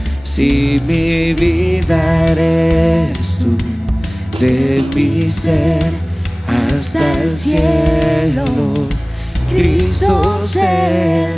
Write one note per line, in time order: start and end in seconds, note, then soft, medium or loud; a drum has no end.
0.06 0.49 C#2 medium
0.06 kick soft
0.06 ride medium
0.49 0.93 B1 loud
0.49 kick soft
0.49 hi-hat pedal medium
0.49 ride medium
0.78 ride soft
0.94 1.37 G1 medium
0.94 kick soft
0.94 ride medium
1.38 1.82 A1 medium
1.38 kick soft
1.38 hi-hat pedal medium
1.38 ride medium
1.82 2.26 B1 medium
1.82 kick soft
1.82 ride medium
2.27 2.70 E2 medium
2.27 kick soft
2.27 hi-hat pedal medium
2.27 ride medium
2.70 3.14 D2 medium
2.70 kick soft
2.70 ride medium
3.15 3.58 F#2 loud
3.15 kick soft
3.15 hi-hat pedal medium
3.15 ride medium
3.59 4.03 A2 medium
3.59 kick soft
3.59 ride medium
3.89 kick medium
4.04 4.47 G2 loud
4.04 kick soft
4.04 hi-hat pedal medium
4.04 ride medium
4.33 snare medium
4.33 ride medium
4.48 4.75 F#2 loud
4.48 kick soft
4.48 ride medium
4.77 muted upright bass stroke soft
4.77 snare medium
4.92 5.35 G#2 medium
4.92 kick soft
4.92 hi-hat pedal medium
4.92 ride medium
5.21 ride medium
5.37 5.64 G2 medium
5.37 kick soft
5.37 ride medium
5.66 muted upright bass stroke soft
5.81 6.24 F#2 medium
5.81 kick soft
5.81 hi-hat pedal medium
5.81 ride medium
6.25 6.68 G2 medium
6.25 kick soft
6.25 ride medium
6.69 6.97 F#2 loud
6.69 kick soft
6.69 hi-hat pedal medium
6.69 ride medium
6.97 muted upright bass stroke soft
6.97 snare medium
7.14 7.57 E2 medium
7.14 kick soft
7.14 ride medium
7.57 8.01 D2 medium
7.57 kick soft
7.57 hi-hat pedal medium
7.57 ride medium
7.86 kick soft
7.86 ride medium
8.02 8.45 B1 loud
8.02 kick soft
8.02 ride medium
8.46 8.89 G#1 medium
8.46 kick soft
8.46 hi-hat pedal medium
8.46 ride medium
8.75 ride medium
8.90 9.34 A1 medium
8.90 kick soft
8.90 ride medium
9.35 9.78 B1 loud
9.35 kick soft
9.35 hi-hat pedal medium
9.35 ride medium
9.64 ride soft
9.79 10.22 C#2 loud
9.79 kick soft
9.79 ride medium
10.23 10.59 E2 medium
10.23 kick soft
10.23 hi-hat pedal medium
10.23 ride medium
10.53 ride medium